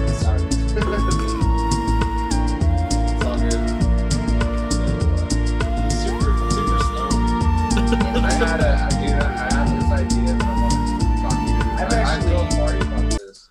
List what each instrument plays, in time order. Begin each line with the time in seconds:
Already playing: fm bass A1, string section C#3 E3 A3 A4, synth stab E3 A3 C#4 A4 C#5, bansuri C#5
0.08 low conga, shaker
0.21 fm bass E2, kick, shaker
0.38 shaker
0.51 fm bass A1, steel tongue drum C#4, closed hi-hat, shaker
0.68 shaker
0.81 steel tongue drum A3, bansuri C#6, kick, cross-stick, shaker
0.97 fm bass A1, steel tongue drum C#4, shaker
1.11 steel tongue drum E4, closed hi-hat, low conga, shaker
1.27 steel tongue drum E4, shaker
1.40 fm bass A1, string section D3 A#3 F4 A#4, synth stab F3 A#3 D4, bansuri A#5, kick, shaker
1.44 synth stab A#4
1.58 shaker
1.71 steel tongue drum A#3, closed hi-hat, low conga, shaker
1.88 fm bass A1, shaker
2.01 kick, cross-stick, shaker
2.18 shaker
2.31 fm bass A1, synth stab F3 A#3 D4 C#5, steel tongue drum D4, bansuri G5, closed hi-hat, shaker
2.48 shaker
2.61 fm bass E2, bansuri F5, kick, shaker
2.78 shaker
2.91 fm bass A1, steel tongue drum D4, closed hi-hat, shaker
3.08 shaker
3.21 steel tongue drum A#3, bansuri E5, kick, cross-stick, shaker
3.29 bansuri D5
3.37 fm bass A1, steel tongue drum D4, bansuri E5, shaker
3.50 steel tongue drum F4, closed hi-hat, shaker
3.67 steel tongue drum F4, shaker
3.79 fm bass A1, synth stab F3 A#3 D4 A#4, bansuri D5, kick, shaker
3.98 shaker
4.11 steel tongue drum A#3, bansuri D5, closed hi-hat, low conga, shaker
4.19 bansuri E5
4.26 fm bass A1, bansuri E5, shaker
4.31 bansuri D5
4.41 kick, cross-stick, shaker
4.57 shaker
4.70 fm bass A1, synth stab F3 A#3 D4 C#5, steel tongue drum D4, closed hi-hat, shaker
4.87 low conga, shaker
5.01 fm bass E2, kick, shaker
5.17 shaker
5.30 fm bass A1, steel tongue drum D4, closed hi-hat, shaker
5.47 shaker
5.61 steel tongue drum A#3, bansuri F5, kick, cross-stick, shaker
5.77 fm bass A1, steel tongue drum D4, shaker
5.90 steel tongue drum F4, closed hi-hat, low conga, shaker
6.07 steel tongue drum F4, shaker
6.19 fm bass A1, synth stab F3 A#3 D4, string section G3, bansuri D6, kick, shaker
6.23 synth stab G4
6.37 shaker
6.51 steel tongue drum G3, closed hi-hat, low conga, shaker
6.67 fm bass A1, shaker
6.81 kick, cross-stick, shaker
6.97 shaker
7.10 fm bass A1, synth stab F3 A#3 D4 A4, steel tongue drum A#3, bansuri A#5, closed hi-hat, shaker
7.27 shaker
7.41 fm bass E2, bansuri A5, kick, shaker
7.58 shaker
7.70 fm bass A1, steel tongue drum A#3, bansuri G5, closed hi-hat, shaker
7.87 shaker
8.01 steel tongue drum G3, kick, cross-stick, shaker
8.17 fm bass A1, steel tongue drum A#3, shaker
8.31 steel tongue drum D4, closed hi-hat, shaker
8.47 steel tongue drum D4, shaker
8.59 fm bass A1, synth stab F3 A#3 D4, bansuri F5, kick, shaker
8.63 synth stab G4
8.77 shaker
8.91 steel tongue drum G3, bansuri F5, closed hi-hat, low conga, shaker
9.07 fm bass A1, shaker
9.21 bansuri G5 A5, kick, cross-stick, shaker
9.37 shaker
9.49 fm bass A1, synth stab F3 A#3 D4 A4, steel tongue drum A#3, bansuri A5, closed hi-hat, shaker
9.67 low conga, shaker
9.81 fm bass E2, kick, shaker
9.97 shaker
10.10 fm bass A1, steel tongue drum A#3, closed hi-hat, shaker
10.27 shaker
10.40 steel tongue drum G3, bansuri A5, kick, cross-stick, shaker
10.51 bansuri A#5
10.57 fm bass A1, steel tongue drum A#3, shaker
10.71 steel tongue drum D4, closed hi-hat, low conga, shaker
10.87 steel tongue drum D4, shaker
10.98 fm bass A1, synth stab A3 D4 E4, string section A4 D5, bansuri A5, kick, shaker
11.02 synth stab F4
11.17 shaker
11.31 steel tongue drum A3, closed hi-hat, low conga, shaker
11.47 fm bass A1, shaker
11.61 kick, cross-stick, shaker
11.77 shaker
11.90 fm bass A1, synth stab E3 A3 D4 G4, steel tongue drum D4, bansuri F5, closed hi-hat, shaker
12.07 shaker
12.19 fm bass E2, bansuri E5, kick, shaker
12.38 shaker
12.50 fm bass A1, steel tongue drum D4, closed hi-hat, shaker
12.67 shaker
12.81 steel tongue drum A3, kick, cross-stick, shaker
12.97 fm bass A1, steel tongue drum D4, shaker
13.10 steel tongue drum E4, bansuri E5, closed hi-hat, shaker